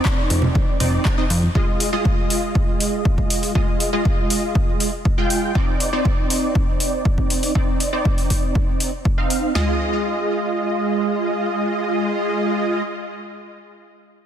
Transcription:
0.00 0.78 C4 medium
0.00 0.78 D#4 medium
0.00 0.78 D5 medium
0.05 kick loud
0.05 clap loud
0.30 0.49 F1 loud
0.30 open hi-hat loud
0.30 high conga medium
0.42 low conga medium
0.55 kick loud
0.55 high conga medium
0.80 0.99 F1 medium
0.80 1.15 C4 medium
0.80 1.15 D#4 medium
0.80 1.15 D5 medium
0.80 open hi-hat loud
0.80 low conga medium
1.05 kick loud
1.05 clap loud
1.18 1.24 C4 medium
1.18 1.24 D#4 medium
1.18 1.24 D#5 loud
1.30 1.49 F2 medium
1.30 open hi-hat loud
1.43 high conga medium
1.55 1.90 G#3 medium
1.55 1.90 F4 medium
1.55 1.90 D#5 medium
1.55 kick loud
1.80 open hi-hat loud
1.93 3.52 G#3 medium
1.93 3.52 F4 medium
1.93 3.52 D#5 medium
2.05 kick loud
2.30 open hi-hat loud
2.55 kick loud
2.80 open hi-hat loud
3.05 kick loud
3.18 kick medium
3.30 open hi-hat loud
3.43 open hi-hat medium
3.55 3.90 G#3 medium
3.55 3.90 F4 medium
3.55 3.90 D#5 medium
3.55 kick loud
3.80 open hi-hat loud
3.93 4.90 G#3 medium
3.93 4.90 F4 medium
3.93 4.90 D#5 medium
4.05 kick loud
4.30 open hi-hat loud
4.55 kick loud
4.80 open hi-hat medium
5.05 kick loud
5.18 5.52 G#3 medium
5.18 5.52 F4 medium
5.18 5.52 G5 loud
5.30 open hi-hat loud
5.55 5.90 C4 medium
5.55 5.90 D#4 medium
5.55 5.90 D5 medium
5.55 kick loud
5.80 open hi-hat medium
5.93 7.52 C4 medium
5.93 7.52 D#4 medium
5.93 7.52 D5 medium
6.05 kick loud
6.30 open hi-hat medium
6.55 kick loud
6.80 open hi-hat medium
7.05 kick loud
7.18 kick medium
7.30 open hi-hat loud
7.43 open hi-hat medium
7.55 7.90 C4 medium
7.55 7.90 D#4 medium
7.55 7.90 D5 loud
7.55 kick loud
7.80 open hi-hat loud
7.93 8.90 C4 medium
7.93 8.90 D#4 medium
7.93 8.90 D5 medium
8.05 kick loud
8.18 open hi-hat medium
8.30 kick medium
8.30 open hi-hat medium
8.55 kick loud
8.80 open hi-hat loud
9.05 kick loud
9.18 9.52 C4 medium
9.18 9.52 D#4 medium
9.18 9.52 F5 loud
9.30 open hi-hat medium
9.55 12.82 G#3 medium
9.55 12.82 F4 medium
9.55 12.82 D#5 medium
9.55 snare loud
9.55 floor tom loud

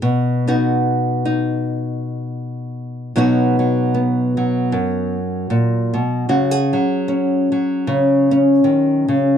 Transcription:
0.00 3.14 B2 medium
0.00 0.47 B3 medium
0.47 3.13 B3 medium
0.47 1.24 D#4 medium
0.47 3.17 F#4 medium
1.25 3.13 D#4 medium
3.16 4.73 B2 medium
3.16 3.59 F#3 medium
3.16 3.93 B3 medium
3.16 6.26 D#4 medium
3.16 6.29 F#4 medium
3.59 4.37 F#3 medium
3.94 5.16 B3 soft
4.37 6.54 F#3 medium
4.72 5.50 F#2 medium
5.50 5.94 A#2 medium
5.94 6.28 B2 medium
6.29 6.73 C#3 medium
6.29 6.51 F#4 medium
6.51 9.37 G#4 medium
6.73 7.51 F#3 medium
7.08 8.30 C#4 medium
7.52 9.37 F#3 medium
7.87 8.64 C#3 medium
8.31 9.37 C#4 medium
8.64 9.08 D#3 medium
9.08 9.37 C#3 medium

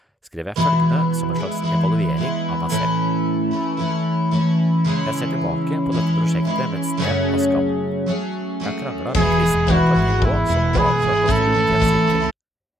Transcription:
0.56 1.37 E2 medium
0.56 1.37 B2 medium
0.56 1.38 E3 medium
0.56 1.37 G#3 medium
0.56 1.36 B3 medium
0.56 1.35 E4 medium
1.36 1.61 E3 soft
1.36 1.62 G#3 soft
1.36 1.64 B3 soft
1.36 1.63 E4 soft
1.62 2.16 E3 soft
1.62 2.17 G#3 soft
1.62 2.18 B3 medium
1.62 2.20 E4 medium
2.17 2.70 E3 soft
2.17 2.71 G#3 soft
2.17 2.71 B3 medium
2.17 2.72 E4 medium
2.70 3.51 A2 medium
2.70 3.77 E3 medium
2.70 3.52 A3 medium
2.70 3.52 C#4 medium
2.70 3.51 E4 medium
3.51 3.77 A3 soft
3.51 3.78 C#4 soft
3.51 3.78 E4 soft
3.77 4.31 E3 soft
3.77 4.31 A3 soft
3.77 4.33 C#4 soft
3.77 4.34 E4 medium
4.31 4.85 E3 medium
4.31 4.86 A3 soft
4.31 4.88 C#4 medium
4.31 4.89 E4 medium
4.84 5.92 C#3 medium
4.84 5.90 E3 medium
4.84 5.92 G#3 medium
4.84 5.93 C#4 medium
4.89 5.93 E4 medium
5.92 6.44 E3 soft
5.92 6.46 G#3 medium
5.92 6.47 C#4 medium
5.92 6.47 E4 medium
6.45 6.99 E3 medium
6.45 7.00 G#3 medium
6.45 7.01 C#4 medium
6.45 7.01 E4 medium
6.97 8.06 F#2 medium
6.97 8.06 C#3 medium
6.97 8.05 F#3 medium
6.97 8.06 A3 medium
7.02 8.07 C#4 medium
7.02 8.09 G#4 medium
8.06 8.59 F#3 soft
8.06 8.60 A3 soft
8.06 8.61 C#4 medium
8.06 8.63 G#4 medium
8.60 9.14 F#3 medium
8.60 9.15 A3 soft
8.60 9.15 C#4 medium
8.60 9.16 G#4 medium
9.14 9.52 E1 medium
9.14 9.41 E2 medium
9.14 9.42 B2 medium
9.14 9.39 E3 medium
9.14 9.41 G#3 medium
9.14 9.42 B3 medium
9.14 9.42 E4 medium
9.14 9.72 G#4 medium
9.14 kick medium
9.14 crash medium
9.41 9.66 E3 soft
9.41 9.67 G#3 soft
9.41 9.67 B3 medium
9.41 9.67 E4 medium
9.54 9.79 E1 medium
9.67 9.94 E2 medium
9.67 9.94 B2 medium
9.67 9.93 E3 medium
9.67 9.94 G#3 medium
9.67 9.95 B3 medium
9.67 9.95 E4 medium
9.67 kick medium
9.71 10.27 F#4 medium
9.94 10.44 G#1 medium
9.94 10.08 E3 soft
9.94 10.08 G#3 medium
9.94 10.07 B3 medium
9.94 10.06 E4 medium
10.07 10.45 E3 soft
10.07 10.46 G#3 soft
10.07 10.48 B3 soft
10.07 10.48 E4 soft
10.22 10.80 E4 medium
10.22 kick medium
10.46 10.73 E1 medium
10.46 10.73 E3 soft
10.46 10.74 G#3 medium
10.46 10.74 B3 medium
10.46 10.74 E4 medium
10.73 11.00 B1 medium
10.73 10.88 E2 medium
10.73 10.88 B2 medium
10.73 10.88 E3 medium
10.73 10.87 G#3 medium
10.73 10.86 B3 medium
10.73 10.85 E4 medium
10.73 kick medium
10.79 11.33 G#4 medium
10.86 10.98 E3 soft
10.86 11.00 G#3 soft
10.86 11.01 B3 soft
10.86 11.01 E4 medium
10.99 11.27 G#1 medium
10.99 11.14 E3 medium
10.99 11.14 G#3 medium
10.99 11.13 B3 medium
10.99 11.12 E4 medium
11.13 11.26 E3 soft
11.13 11.27 G#3 soft
11.13 11.27 B3 soft
11.13 11.27 E4 soft
11.26 11.66 A1 medium
11.26 11.54 A2 medium
11.26 11.51 E3 medium
11.26 11.53 A3 medium
11.26 11.53 C#4 medium
11.26 11.55 E4 medium
11.26 kick medium
11.31 12.31 A4 loud
11.53 11.79 E3 soft
11.53 11.80 A3 medium
11.53 11.81 C#4 medium
11.53 11.81 E4 medium
11.70 11.94 A1 medium
11.80 12.08 A2 medium
11.80 12.06 E3 medium
11.80 12.06 A3 medium
11.80 12.08 C#4 medium
11.80 12.08 E4 medium
11.80 kick medium
12.07 12.31 C#2 medium
12.07 12.21 E3 medium
12.07 12.22 A3 medium
12.07 12.20 C#4 medium
12.07 12.19 E4 medium
12.20 12.31 A3 soft
12.20 12.31 C#4 soft
12.20 12.31 E4 medium

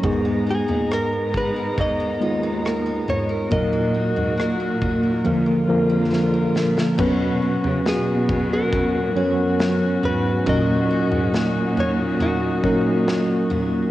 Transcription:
0.00 1.77 G#2 medium
0.00 0.65 G#2 medium
0.00 1.68 G#3 medium
0.00 3.48 G#3 medium
0.00 0.24 A#3 soft
0.00 1.69 B3 medium
0.00 3.48 B3 medium
0.00 0.12 C#4 soft
0.00 1.69 D#4 medium
0.00 5.21 D#4 medium
0.00 0.12 F#4 medium
0.00 3.48 A#5 medium
0.00 kick medium
0.00 floor tom medium
0.05 1.69 G#4 medium
0.25 0.67 B3 soft
0.46 1.34 D#4 soft
0.46 0.93 G#4 medium
0.68 0.89 A#2 medium
0.68 1.11 B3 soft
0.68 floor tom medium
0.90 2.17 G#2 medium
0.90 1.56 A#4 medium
0.90 1.32 A#4 medium
0.90 cross-stick medium
1.12 1.99 B3 medium
1.34 2.21 D#4 soft
1.34 1.80 B4 medium
1.34 kick medium
1.56 2.65 A#4 medium
1.78 3.52 G#2 medium
1.78 3.09 D#5 medium
1.78 kick medium
1.78 floor tom medium
2.00 2.42 B3 medium
2.20 3.04 D#2 medium
2.20 3.45 G#3 medium
2.20 3.45 B3 medium
2.20 3.45 D#4 medium
2.20 3.07 D#4 medium
2.20 3.45 F4 medium
2.43 2.85 B3 medium
2.65 3.29 A#4 medium
2.65 cross-stick medium
2.86 3.60 B3 soft
3.08 3.48 G#2 medium
3.08 3.60 D#4 soft
3.08 3.52 C#5 medium
3.08 floor tom medium
3.29 4.37 A#4 medium
3.50 5.23 A#2 medium
3.50 4.78 A#2 medium
3.50 4.13 A#2 medium
3.50 5.16 F#3 medium
3.50 5.16 A#3 medium
3.50 6.96 A#3 medium
3.50 5.17 D#4 medium
3.50 5.24 F#4 medium
3.50 5.17 A#4 medium
3.50 6.09 D#5 medium
3.50 kick medium
3.50 floor tom medium
3.73 4.16 A#3 medium
3.95 4.80 D#4 medium
4.16 4.38 G#2 medium
4.16 4.59 A#3 soft
4.16 floor tom medium
4.38 5.21 A#2 medium
4.38 5.02 A#4 medium
4.38 cross-stick medium
4.60 5.34 A#3 medium
4.82 5.34 D#4 medium
4.82 kick medium
4.82 floor tom medium
5.03 5.34 A#4 medium
5.24 6.97 A#2 medium
5.24 5.65 A#2 loud
5.24 6.98 D3 medium
5.24 5.67 D3 medium
5.24 5.66 F3 medium
5.24 5.66 A#3 medium
5.24 6.98 F4 medium
5.24 5.67 A#4 medium
5.24 floor tom medium
5.46 5.88 A#3 medium
5.68 6.51 F2 medium
5.68 6.93 D3 medium
5.68 6.92 F3 medium
5.68 6.93 A#3 medium
5.68 6.93 A#4 medium
5.90 6.33 A#3 medium
6.11 6.76 A#4 medium
6.11 snare soft
6.34 7.08 A#3 medium
6.55 6.96 A#2 medium
6.55 7.07 D4 soft
6.55 snare medium
6.77 6.98 A#4 medium
6.77 snare medium
6.98 10.46 B2 medium
6.98 7.60 B2 loud
6.98 8.64 F#3 medium
6.98 10.43 B3 medium
6.98 8.64 B3 medium
6.98 13.90 C#4 medium
6.98 8.64 C#4 medium
6.98 13.90 F#4 medium
6.98 7.85 F#4 medium
6.98 8.65 B4 medium
6.98 kick medium
6.98 floor tom medium
6.98 crash medium
7.42 8.29 C#4 soft
7.64 7.84 C#3 medium
7.64 floor tom medium
7.86 9.16 B2 medium
7.86 9.16 F#4 medium
7.86 8.49 G#4 medium
7.86 snare loud
8.29 9.59 C#4 medium
8.29 kick medium
8.29 floor tom medium
8.53 10.09 A#4 medium
8.73 12.20 F#3 medium
8.73 kick medium
8.73 floor tom medium
9.16 9.99 F#2 medium
9.16 10.40 F#3 medium
9.16 10.40 B3 medium
9.16 10.40 C#4 medium
9.16 10.03 F#4 medium
9.16 10.41 C#5 medium
9.59 10.90 C#4 medium
9.59 snare loud
10.03 10.44 G#2 medium
10.03 10.47 F#4 medium
10.03 10.49 B4 medium
10.03 floor tom medium
10.46 11.08 A#2 loud
10.46 13.90 A#2 medium
10.46 11.73 A#2 medium
10.46 12.12 F#3 medium
10.46 12.12 C#4 medium
10.46 12.12 D#4 medium
10.46 13.90 D#4 medium
10.46 11.33 F#4 medium
10.46 12.12 A#4 medium
10.46 11.80 D#5 loud
10.46 kick medium
10.46 floor tom loud
10.90 11.76 C#4 medium
11.12 11.32 G#2 medium
11.12 floor tom medium
11.33 12.60 A#2 loud
11.33 12.63 F#4 medium
11.33 snare loud
11.77 13.06 C#4 medium
11.77 11.91 C#5 medium
11.77 floor tom medium
12.20 13.90 D#3 medium
12.20 13.48 F#4 medium
12.20 floor tom medium
12.63 13.47 A#2 medium
12.63 13.88 F#3 medium
12.63 13.88 C#4 medium
12.63 13.88 D#4 medium
12.63 13.50 F#4 medium
12.63 13.89 A#4 medium
12.63 kick medium
13.08 13.90 C#4 medium
13.08 snare loud
13.50 13.90 A#2 medium
13.50 13.90 F#4 medium
13.50 floor tom medium

